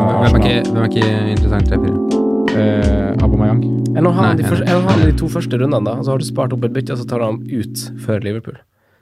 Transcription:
0.00 0.28 B4 medium
0.00 0.28 C#5 medium
0.00 0.29 E5 medium
0.00 0.29 F#5 medium
0.00 0.12 A5 medium
0.13 0.48 D5 soft
0.13 0.48 G5 medium
0.27 1.47 G3 medium
0.27 1.48 B3 medium
0.27 1.48 D4 medium
0.27 1.49 E4 medium
0.27 1.49 F#4 medium
0.27 kick loud
0.65 closed hi-hat medium
1.02 cross-stick loud
1.37 kick medium
1.37 closed hi-hat soft
1.60 kick medium
1.72 2.04 A3 medium
1.72 2.04 C4 medium
1.72 2.05 C#4 medium
1.72 2.05 F4 medium
1.72 2.06 G4 medium
2.09 3.02 A3 medium
2.09 3.02 C4 medium
2.09 3.03 C#4 medium
2.09 3.03 F4 medium
2.09 3.04 A4 medium
2.09 closed hi-hat medium
2.48 cross-stick loud
2.83 kick medium
2.83 closed hi-hat medium
3.13 6.91 B2 medium
3.13 6.94 A3 medium
3.19 6.96 C#4 medium
3.19 6.99 D4 medium
3.19 kick loud
3.24 7.02 E4 medium
3.24 7.05 F#4 medium
4.67 snare medium
4.89 snare medium
5.03 kick medium

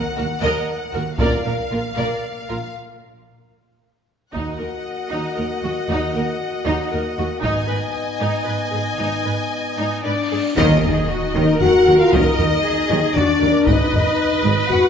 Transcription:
0.00 1.20 F#5 medium
0.15 0.26 D#2 soft
0.15 0.23 F#4 soft
0.15 0.26 A#4 soft
0.42 0.51 D#2 medium
0.42 0.67 A#4 medium
0.42 0.66 D#5 medium
0.92 1.02 D#2 soft
0.92 1.03 D#2 soft
0.92 1.00 F#4 soft
0.92 1.03 A#4 soft
1.18 1.27 A#1 medium
1.18 1.28 A#2 medium
1.18 1.37 D4 soft
1.18 1.37 F4 soft
1.18 1.44 A#4 medium
1.18 1.44 D5 soft
1.18 2.72 F5 soft
1.18 taiko medium
1.45 1.53 A#1 soft
1.45 1.53 A#2 soft
1.45 1.54 A#4 soft
1.45 1.55 A#4 soft
1.71 1.79 A#1 soft
1.71 1.79 A#2 soft
1.71 1.80 F4 soft
1.71 1.81 A#4 soft
1.97 2.06 A#1 soft
1.97 2.05 A#2 medium
1.97 2.22 A#4 soft
1.97 2.22 D5 soft
2.49 2.58 A#1 soft
2.49 2.57 A#2 soft
2.49 2.57 F4 soft
2.49 2.58 A#4 soft
4.34 4.58 D#2 soft
4.34 4.42 D#2 soft
4.34 7.40 A#3 soft
4.34 4.58 D#4 soft
4.34 7.40 F#4 soft
4.34 7.40 D#5 soft
4.34 7.40 F#5 soft
4.34 taiko soft
4.59 4.69 D#2 soft
4.59 4.67 A#4 soft
5.11 5.20 D#2 soft
5.11 5.35 D#4 soft
5.37 5.46 D#2 soft
5.37 5.45 A#4 soft
5.63 5.71 D#2 soft
5.63 5.72 F#4 soft
5.90 5.98 D#2 soft
5.90 6.14 D#2 medium
5.90 6.14 D#4 medium
6.15 6.23 D#2 soft
6.15 6.23 A#4 soft
6.66 6.74 D#2 medium
6.66 6.91 D#4 medium
6.93 7.01 D#2 soft
6.93 7.01 A#4 soft
7.18 7.26 D#2 soft
7.18 7.26 F#4 soft
7.43 7.68 G#1 medium
7.43 7.52 G#2 medium
7.43 10.05 B3 soft
7.43 7.68 D#4 medium
7.43 10.01 D#4 soft
7.43 10.01 D#5 soft
7.43 10.01 G#5 medium
7.43 taiko soft
7.69 7.78 G#2 soft
7.69 7.77 B4 soft
8.20 8.28 G#2 soft
8.20 8.45 D#4 soft
8.46 8.55 G#2 soft
8.46 8.54 B4 soft
8.73 8.81 G#2 soft
8.73 8.81 G#4 soft
8.98 9.23 G#1 soft
8.98 9.07 G#2 soft
8.98 9.24 D#4 soft
8.98 cymbal swell soft
9.26 9.34 G#2 soft
9.26 9.34 B4 soft
9.78 9.86 G#2 soft
9.78 10.03 D#4 soft
10.04 10.13 G#2 soft
10.04 10.54 D4 medium
10.04 10.14 B4 soft
10.04 10.53 D5 soft
10.04 10.54 D5 soft
10.32 10.40 G#2 soft
10.32 10.40 G#4 soft
10.56 10.81 D#2 medium
10.56 10.82 D#2 medium
10.56 11.31 D#3 medium
10.56 10.82 D#3 medium
10.56 11.56 D#4 medium
10.56 10.82 A#4 medium
10.56 11.56 D#5 medium
10.56 11.57 D#5 loud
10.56 taiko medium
10.56 sub drop medium
10.83 10.93 D#2 medium
10.83 10.92 D#2 medium
10.83 10.92 D#3 medium
10.83 11.09 G#4 medium
10.83 taiko low medium
11.09 11.35 F#4 medium
11.35 11.43 D#2 medium
11.35 11.45 D#2 medium
11.35 11.43 D#3 medium
11.35 12.64 A#4 medium
11.60 11.68 D#2 medium
11.60 11.71 D#2 medium
11.60 11.70 D#3 medium
11.60 11.99 F#4 medium
11.60 11.98 F#5 medium
11.60 12.00 F#5 medium
11.60 taiko low medium
11.86 11.94 D#2 medium
11.86 11.97 D#2 medium
11.86 11.95 D#3 medium
11.99 12.13 F4 medium
11.99 12.12 F5 medium
12.12 12.20 D#2 medium
12.12 12.23 D#2 medium
12.12 12.21 D#3 medium
12.12 13.15 D#4 medium
12.12 13.15 D#5 medium
12.12 taiko medium
12.38 12.46 D#2 medium
12.38 12.49 D#2 medium
12.38 12.46 D#3 medium
12.38 taiko low soft
12.64 13.14 G#4 medium
12.89 13.00 D#2 medium
12.89 12.97 D#2 medium
12.89 12.98 D#3 medium
13.15 13.25 D#2 medium
13.15 13.24 D#2 medium
13.15 13.23 D#3 medium
13.15 13.66 D4 medium
13.15 13.41 F#4 medium
13.15 13.66 D5 medium
13.15 13.65 D5 medium
13.15 taiko low medium
13.41 13.51 D#2 medium
13.41 13.49 D#2 medium
13.41 13.49 D#3 medium
13.41 13.67 A#4 medium
13.66 13.76 G#1 medium
13.66 13.75 G#1 medium
13.66 13.75 G#2 medium
13.66 14.52 D#4 medium
13.66 14.90 B4 medium
13.66 14.66 D#5 medium
13.66 taiko medium
13.92 14.02 G#1 medium
13.92 14.01 G#1 medium
13.92 14.01 G#2 medium
13.92 taiko low soft
14.43 14.53 G#1 medium
14.43 14.51 G#1 medium
14.43 14.52 G#2 medium
14.69 14.79 G#1 soft
14.69 14.77 G#1 soft
14.69 14.78 G#2 soft
14.69 14.90 F#4 medium
14.69 14.90 F#5 medium
14.69 taiko low medium

